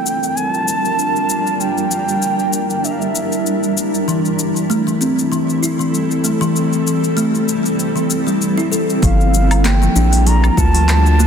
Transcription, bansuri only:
Already playing: G5
0.37 A5
1.61 G5
2.85 E5
2.91 F5
3.00 E5
9.04 F5
9.65 G5
10.27 A#5
10.58 A5

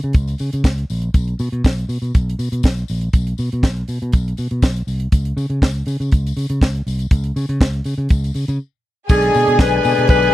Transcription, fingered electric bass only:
0.04 C#3
0.15 C#2
0.40 C#3
0.53 C#3
0.65 C#2
0.90 A#1
1.14 B1
1.40 B2
1.52 B2
1.65 B1
1.89 B2
2.02 B2
2.15 B1
2.39 B2
2.52 B2
2.64 B1
2.90 A#1
3.14 B1
3.39 B2
3.53 B2
3.63 B1
3.89 B2
4.02 B2
4.14 B1
4.39 B2
4.51 B2
4.63 B1
4.87 C2
5.13 C#2
5.37 C#3
5.50 C#3
5.62 C#2
5.87 C#3
6.00 C#3
6.13 C#2
6.37 C#3
6.50 C#3
6.62 C#2
6.87 C2
7.11 C#2
7.36 C#3
7.49 C#3
7.61 C#2
7.85 C#3
7.98 C#3
8.11 C#2
8.35 C#3
8.48 C#3
9.10 B1
9.35 B2
9.48 B2
9.59 B1
9.85 B2
9.98 B2
10.09 B1

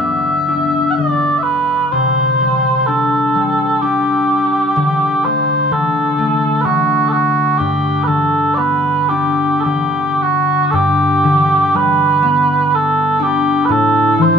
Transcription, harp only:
Already playing: G2 D3
0.00 B3
0.48 D4
0.98 D3
1.92 C3
2.40 G3
2.88 D4
3.35 G3
3.82 D4
4.76 D3
5.24 A3
5.71 D3
6.18 A3
6.65 D3
7.59 G2
8.07 D3
8.57 B3
9.10 D4
9.65 D3
10.73 G2
11.24 D3
11.75 G3
12.22 B3
13.20 D4
13.69 A2
14.18 E3

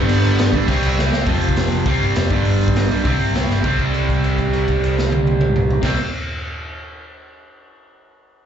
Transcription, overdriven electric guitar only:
Already playing: G2 D3 G3
0.55 G2 D3 G3
0.67 C3 G3 C4
1.26 F2 C3 F3
1.87 C3 G3 C4
2.31 G2 D3 G3
2.91 G2 D3 G3
3.04 C3 G3 C4
3.62 C3 G3
3.67 C4
5.83 C3 G3 C4

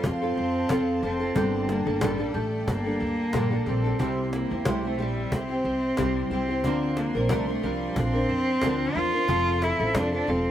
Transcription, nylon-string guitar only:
Already playing: C4 F4 A4
0.22 C4 F4 A4
0.69 F3 C4 F4 A4
1.02 F3 C4 F4 A4
1.19 C4 F4 A4
1.34 G2 D3 G3 A#3 D4 A4
1.85 G3 A#3 D4 A4
2.01 G2 D3 G3 A#3 D4 A4
2.18 G3 A#3 D4 A4
2.33 G3 D4 A4
2.84 G3 A#3 D4 A4
3.33 G2 D3 G3 A#3 D4 A4
3.51 G3 A#3 D4 A4
3.66 G3 A#3 D4 A4
3.84 G3 A#3 D4 A4
3.99 C3 G3 C4 E4 G4
4.50 C4 E4 G4
4.65 C3 G3 C4 E4 G4
4.83 C4 E4 G4
4.98 G3 C4 E4 G4
5.49 C4 E4 G4
5.97 C3 G3 C4 E4 G4
6.31 G3 C4 E4 G4
6.49 C4 E4 G4
6.64 D3 F3 C4 D4 A#4
7.15 C4 D4 A#4
7.29 D3 F3 C4 D4 A#4
7.47 C4 D4 A#4
7.62 F3 C4 D4 A#4
8.13 C4 D4 A#4
8.62 D3 F3 C4 D4 A#4
8.95 F3 C4 D4 A#4
9.13 C4 D4 A#4
9.27 F3 C4 F4 A4
9.79 C4 F4 A4
9.94 F3 C4 F4 A4
10.13 C4 F4 A4
10.27 F3 C4 F4 A4

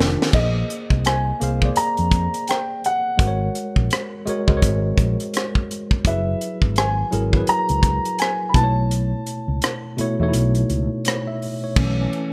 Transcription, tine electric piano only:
Already playing: D#3 D4 F4 G4 A#4
0.35 A#3 G#4 C5 D#5
1.40 A#3 G#4 C5 F5
1.62 A#3 G#4 C5 D5
3.17 G#3 F#4 A#4 C5
3.27 C#5
4.26 G#3 F#4 A#4 C#5
4.47 G#3 F#4 A#4 C5
4.57 C#5
6.05 F#3 E4 G#4 B4
7.11 F#3 E4 G#4 A#4
7.33 F#3 E4 G#4 B4
8.54 B2 A3 E4 B4
8.64 C#5
9.97 B2 A3 E4 C#5
10.19 B2 A3 D#4 C#5
10.28 E4
11.06 C#5
11.27 E5
11.64 C#5
11.77 E3 A3 C#4

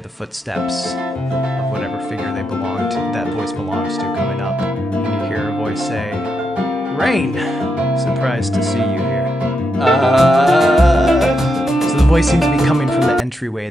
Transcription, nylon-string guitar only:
0.55 F3 C4 E4 A4
0.84 C4 E4 A4
1.15 C3
1.31 C4 E4 A4
1.75 D3 C4 F4 A4
2.18 C4 F4 A4
2.35 A2
2.51 C4 F4 A4
2.78 A#3 F4 A4
2.96 D3
3.25 A#3 F4 A4
3.56 D3
3.72 A#3 F4 A4
4.17 C3 G3 A#3 E4
4.59 G3 A#3 E4
4.76 G2
4.92 G3 A#3 E4
5.19 C4 F4 A4
5.36 D3
5.65 C4 F4 A4
5.96 A2
6.12 C4 F4 A4
6.57 G3 C4 F4 A#4
7.00 C4 F4 A#4
7.17 D3
7.33 C4 F4 A#4
7.60 G3 A#3 E4
7.77 C3
8.06 G3 A#3 E4
8.38 G2
8.54 G3 A#3 E4
8.98 C3 G3 A#3 E4
9.41 G3 A#3 E4
9.58 G2
9.74 G3 A#3 E4
10.02 C4 E4 A4
10.18 F3
10.62 A3 C4 E4
10.78 C3
10.94 A3 C4 E4
11.22 A3 C4 F4
11.39 D3
11.55 A3 C4 F4
11.83 A3 C4 F4
12.00 A2
12.29 A3 C4 F4
12.59 D3 A#3 F4 A4
13.03 A#3 F4 A4

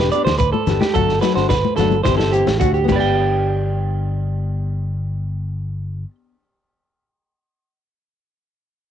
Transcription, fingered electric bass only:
0.26 D2
0.67 G1
0.95 G1
1.37 G1
1.77 G1
2.05 G1
2.47 A1
2.61 D2
2.89 G1

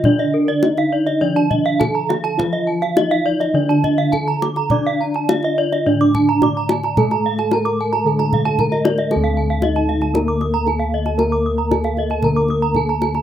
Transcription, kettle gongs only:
Already playing: D3
0.05 D4
0.64 D#4
1.22 F3
1.79 D#4
2.38 F4
2.96 D#4
3.54 D3
4.13 D#4
4.71 D5
5.29 D#4
5.86 A2
6.42 D#4
6.98 A4
7.52 D#4
8.05 D3
8.59 D#4
9.11 A4
9.16 D2
9.63 D#4
10.67 D#4
11.18 A#4
11.71 D#4
12.23 D3
12.75 D#4

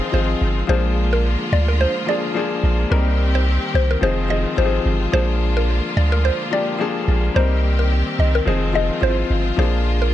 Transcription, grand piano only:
Already playing: F3 C4 D#4 G#4
0.12 F3 C4 D#4 G#4
0.67 F3 A#3 D4 G#4
2.06 F3 A#3 D4 G#4
2.34 F3 A#3 D4 G#4
2.90 G3 C4 D#4 A#4
4.01 F3 C4 D#4 G#4
4.28 F3 C4 D#4 G#4
4.57 F3 C4 D#4 G4
4.65 G#4
5.12 F3 A#3 D4 G#4
6.51 F3 A#3 D4 G4
6.79 F3 A#3 D4 G#4
7.34 G3 C4 D#4 A#4
8.45 F3 C4 D#4 G#4
8.73 F3 C4 D#4 G#4
9.01 F3 C4 D#4 E4
9.10 F4
9.56 F3 A#3 D4 G#4

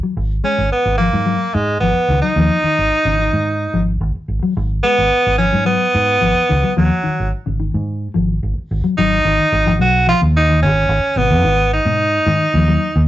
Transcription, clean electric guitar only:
0.03 F#3
0.44 G#3
0.99 F3
1.13 F#3
1.26 F#3
1.82 F3
2.10 D#3
2.23 F#3
2.36 F3
2.64 D#3
3.06 C#3
3.19 D#3
3.74 F3
4.43 F#3
4.84 G#3
5.38 F3
5.52 F#3
5.65 F#3
6.21 F3
6.49 D#3
6.63 F#3
6.77 F3
7.03 D#3
7.46 C#3
7.60 D#3
8.14 F3
8.84 F#3
8.98 F#3
9.25 D#3
9.66 F3
9.79 F#3
10.07 F3
10.49 D#3
11.17 B2
11.44 D#3
11.85 B2
12.26 D#3
12.55 F3
12.68 F#3

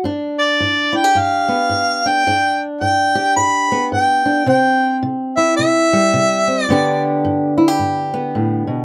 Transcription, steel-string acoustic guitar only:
0.04 G2 D4
0.60 G2
0.93 E4
1.04 G4
1.15 G2
1.48 B3
1.69 G2
2.06 D4
2.27 G2 D4
2.81 G2
3.15 G4
3.36 G2
3.72 B3
3.92 G2
4.26 D4
4.46 C3 C4
5.03 C3
5.37 E4
5.59 C3
5.93 G3
6.14 C3
6.48 C4
6.69 G2 D3 B3 D4 G4
7.25 G2
7.58 E4
7.68 G4
7.79 G2
8.14 B3
8.35 A2
8.67 B2

